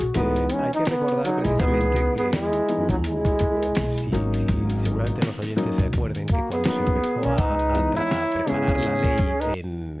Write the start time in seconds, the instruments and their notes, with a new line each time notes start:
0.00 upright bass A#1, upright piano F#4, closed hi-hat
0.14 upright bass C#2, upright piano E3 G#3 B3 D#4, trombone B3, closed hi-hat
0.36 closed hi-hat
0.49 trombone C#4, closed hi-hat
0.73 trombone D#4, closed hi-hat
0.85 trombone B3, snare, closed hi-hat
1.08 closed hi-hat
1.24 trombone F#3, flute D#4, closed hi-hat
1.44 upright bass B1, trombone G#3, flute E4, closed hi-hat
1.59 upright bass C#2, upright piano E3 G#3 B3 D#4, trombone B3, flute G#4, kick, closed hi-hat
1.81 closed hi-hat
1.96 closed hi-hat
2.17 trombone B3, flute G#4, closed hi-hat
2.33 trombone G#3, flute E4, snare, closed hi-hat
2.53 closed hi-hat
2.68 upright piano E3 G#3 B3 D#4, closed hi-hat
2.89 upright bass D#2, trombone F#3, flute D#4, kick, closed hi-hat
3.04 trombone G#3, flute E4, closed hi-hat
3.25 kick, closed hi-hat
3.39 upright bass C#2, kick, closed hi-hat
3.63 closed hi-hat
3.75 upright bass B1, snare, closed hi-hat
3.98 closed hi-hat
4.12 upright bass G#1, upright piano F#3 A#3 C#4 D#4, closed hi-hat
4.34 closed hi-hat
4.48 upright bass G#1, kick, closed hi-hat
4.70 closed hi-hat
4.85 closed hi-hat
5.07 closed hi-hat
5.22 snare, closed hi-hat
5.42 snare, closed hi-hat
5.56 upright piano F#3 A#3 C#4 D#4, closed hi-hat
5.78 upright bass A#1, kick, closed hi-hat
5.93 upright bass D#2, kick, closed hi-hat
6.15 closed hi-hat
6.28 trombone A#3, flute F#4, kick, closed hi-hat
6.51 trombone B3, flute G#4, closed hi-hat
6.64 upright piano F#3 A#3 C#4 D#4, trombone B3, snare, closed hi-hat
6.68 flute G#4
6.86 kick, closed hi-hat
7.04 closed hi-hat
7.23 upright bass B1, trombone C#4, flute A#4, closed hi-hat
7.38 upright bass C#2, trombone D#4, flute B4, kick, closed hi-hat
7.59 closed hi-hat
7.74 upright piano E3 G#3 B3 D#4, closed hi-hat
7.96 trombone E4, flute C#5, closed hi-hat
8.11 snare, closed hi-hat
8.32 closed hi-hat
8.46 upright piano C#3 G#3 B3 E4, trombone C#4, flute G#4, closed hi-hat
8.68 upright bass D#2, kick, closed hi-hat
8.83 closed hi-hat
9.03 kick, closed hi-hat
9.18 upright bass C#2, kick, closed hi-hat
9.40 trombone D#4, flute B4, closed hi-hat